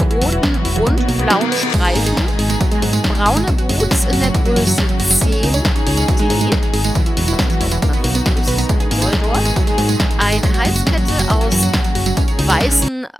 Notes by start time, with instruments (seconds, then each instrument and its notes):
Already playing: string section G#3
0.00 string section E3 F#3 B3 F#4
0.11 synth arpeggio sound E4, closed hi-hat
0.21 fm bass E1, synth arpeggio sound F#3, open hi-hat
0.32 synth arpeggio sound E4, closed hi-hat
0.43 synth arpeggio sound B3, kick, snare, closed hi-hat
0.54 synth arpeggio sound E3, closed hi-hat
0.65 fm bass E1, synth arpeggio sound E4, open hi-hat
0.76 synth arpeggio sound E3, closed hi-hat
0.86 string section B2 D#3 D#4, synth arpeggio sound A#3, kick, closed hi-hat, reverse cymbal
0.98 synth arpeggio sound B3, closed hi-hat
1.08 fm bass B1, synth arpeggio sound A#3, open hi-hat
1.19 synth arpeggio sound B3, closed hi-hat
1.30 synth arpeggio sound F#4, snare, closed hi-hat
1.41 synth arpeggio sound B3, closed hi-hat
1.52 synth arpeggio sound B4, open hi-hat
1.63 synth arpeggio sound B3, closed hi-hat
1.74 string section B2 G#3 G#4, synth arpeggio sound G#3, kick, closed hi-hat, tambourine, crash
1.84 synth arpeggio sound G#4, closed hi-hat, tambourine
1.95 fm bass G#1, synth arpeggio sound A#3, open hi-hat
2.06 synth arpeggio sound G#4, closed hi-hat, tambourine
2.17 synth arpeggio sound D#4, kick, snare, closed hi-hat, tambourine
2.28 synth arpeggio sound G#3, closed hi-hat, tambourine
2.39 fm bass G#1, synth arpeggio sound G#4, open hi-hat
2.50 synth arpeggio sound G#3, closed hi-hat, tambourine
2.60 synth arpeggio sound F#3, kick, closed hi-hat, tambourine
2.71 synth arpeggio sound G#3, closed hi-hat, tambourine
2.82 fm bass G#2, synth arpeggio sound F#3, open hi-hat
2.93 synth arpeggio sound G#3, closed hi-hat, tambourine
3.04 synth arpeggio sound D#4, kick, snare, closed hi-hat
3.15 synth arpeggio sound G#3, closed hi-hat, tambourine
3.26 fm bass G#1, synth arpeggio sound G#4, open hi-hat
3.37 synth arpeggio sound G#3, closed hi-hat, tambourine
3.47 string section A#2 C#3 F#3 C#4 F#4, synth arpeggio sound F#3, kick, closed hi-hat, tambourine
3.58 synth arpeggio sound F#4, closed hi-hat, tambourine
3.69 fm bass F#1, synth arpeggio sound G#3, open hi-hat
3.80 synth arpeggio sound F#4, closed hi-hat, tambourine
3.91 synth arpeggio sound C#4, kick, snare, closed hi-hat, tambourine
4.02 synth arpeggio sound F#3, closed hi-hat, tambourine
4.13 fm bass F#1, synth arpeggio sound F#4, open hi-hat
4.24 synth arpeggio sound F#3, closed hi-hat, tambourine
4.34 synth arpeggio sound E3, kick, closed hi-hat, tambourine
4.45 synth arpeggio sound F#3, closed hi-hat, tambourine
4.56 fm bass F#2, synth arpeggio sound E3, open hi-hat
4.67 synth arpeggio sound F#3, closed hi-hat, tambourine
4.78 synth arpeggio sound C#4, kick, snare, closed hi-hat, tambourine
4.89 synth arpeggio sound F#3, closed hi-hat, tambourine
5.00 fm bass F#1, synth arpeggio sound F#4, open hi-hat
5.11 synth arpeggio sound F#3, closed hi-hat, tambourine
5.21 string section D#3 G#3 D#4 G#4, synth arpeggio sound C#4, kick, closed hi-hat, tambourine
5.32 synth arpeggio sound C#5, closed hi-hat, tambourine
5.43 fm bass C#2, synth arpeggio sound D#4, open hi-hat
5.54 synth arpeggio sound C#5, closed hi-hat, tambourine
5.65 synth arpeggio sound G#4, kick, snare, closed hi-hat, tambourine
5.76 synth arpeggio sound C#4, closed hi-hat, tambourine
5.87 fm bass C#2, synth arpeggio sound C#5, open hi-hat
5.97 synth arpeggio sound C#4, closed hi-hat, tambourine
6.08 string section B2, synth arpeggio sound F#3, kick, closed hi-hat, tambourine
6.19 synth arpeggio sound G#3, closed hi-hat, tambourine
6.30 fm bass G#2, synth arpeggio sound F#3, open hi-hat
6.41 synth arpeggio sound G#3, closed hi-hat, tambourine
6.52 synth arpeggio sound D#4, kick, snare, closed hi-hat, tambourine
6.63 synth arpeggio sound G#3, closed hi-hat, tambourine
6.74 fm bass G#1, synth arpeggio sound G#4, open hi-hat
6.84 synth arpeggio sound G#3, closed hi-hat, tambourine
6.95 string section E3 F#3 B3 F#4, synth arpeggio sound E3, kick, closed hi-hat, tambourine
7.06 synth arpeggio sound E4, closed hi-hat, tambourine
7.17 fm bass E1, synth arpeggio sound F#3, open hi-hat
7.28 synth arpeggio sound E4, closed hi-hat, tambourine
7.39 synth arpeggio sound B3, kick, snare, closed hi-hat, tambourine
7.50 synth arpeggio sound E3, closed hi-hat, tambourine
7.61 fm bass E1, synth arpeggio sound E4, open hi-hat
7.71 synth arpeggio sound E3, closed hi-hat, tambourine
7.82 string section B2 D#3 D#4 F#4, synth arpeggio sound A#3, kick, closed hi-hat, tambourine
7.93 synth arpeggio sound B3, closed hi-hat, tambourine
8.04 fm bass B1, synth arpeggio sound A#3, open hi-hat
8.15 synth arpeggio sound B3, closed hi-hat, tambourine
8.26 synth arpeggio sound F#4, kick, snare, closed hi-hat, tambourine
8.37 synth arpeggio sound B3, closed hi-hat, tambourine
8.47 fm bass B1, synth arpeggio sound B4, open hi-hat
8.58 synth arpeggio sound B3, closed hi-hat, tambourine
8.69 synth arpeggio sound G#3, string section G#3 G#4, kick, closed hi-hat, tambourine
8.80 synth arpeggio sound G#4, closed hi-hat, tambourine
8.91 fm bass G#1, synth arpeggio sound A#3, open hi-hat
9.02 synth arpeggio sound G#4, closed hi-hat, tambourine
9.13 synth arpeggio sound D#4, kick, snare, closed hi-hat, tambourine
9.24 synth arpeggio sound G#3, closed hi-hat, tambourine
9.34 fm bass G#1, synth arpeggio sound G#4, open hi-hat
9.45 synth arpeggio sound G#3, closed hi-hat, tambourine
9.56 synth arpeggio sound F#3, kick, closed hi-hat, tambourine
9.67 synth arpeggio sound G#3, closed hi-hat, tambourine
9.78 fm bass G#2, synth arpeggio sound F#3, open hi-hat
9.89 synth arpeggio sound G#3, closed hi-hat, tambourine
10.00 synth arpeggio sound D#4, kick, snare, closed hi-hat, tambourine
10.11 synth arpeggio sound G#3, closed hi-hat, tambourine
10.21 fm bass G#1, synth arpeggio sound G#4, open hi-hat
10.32 synth arpeggio sound G#3, closed hi-hat, tambourine
10.43 string section A#2 C#3 F#3 C#4 F#4, synth arpeggio sound F#3, kick, closed hi-hat, tambourine
10.54 synth arpeggio sound F#4, closed hi-hat, tambourine
10.65 fm bass F#1, synth arpeggio sound G#3, open hi-hat
10.76 synth arpeggio sound F#4, closed hi-hat, tambourine
10.87 synth arpeggio sound C#4, kick, snare, closed hi-hat, tambourine
10.98 synth arpeggio sound F#3, closed hi-hat, tambourine
11.08 fm bass F#1, synth arpeggio sound F#4, open hi-hat
11.19 synth arpeggio sound F#3, closed hi-hat, tambourine
11.30 synth arpeggio sound E3, kick, closed hi-hat, tambourine
11.41 synth arpeggio sound F#3, closed hi-hat, tambourine
11.52 fm bass F#2, synth arpeggio sound E3, open hi-hat
11.63 synth arpeggio sound F#3, closed hi-hat, tambourine
11.74 synth arpeggio sound C#4, kick, snare, closed hi-hat, tambourine
11.84 synth arpeggio sound F#3, closed hi-hat, tambourine
11.95 fm bass F#1, synth arpeggio sound F#4, open hi-hat
12.06 synth arpeggio sound F#3, closed hi-hat, tambourine
12.17 string section D#3 G#3 D#4 G#4, synth arpeggio sound C#4, kick, closed hi-hat, tambourine
12.28 synth arpeggio sound C#5, closed hi-hat, tambourine
12.39 fm bass C#2, synth arpeggio sound D#4, open hi-hat
12.50 synth arpeggio sound C#5, closed hi-hat, tambourine
12.61 synth arpeggio sound G#4, kick, snare, closed hi-hat
12.71 synth arpeggio sound C#4, closed hi-hat, tambourine
12.82 fm bass C#2, synth arpeggio sound C#5, open hi-hat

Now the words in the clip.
roten und blauen Streifen. braune Boots in der Größe 10D, was das auch immer für eine Größe sein soll dort, eine Halskette aus weißen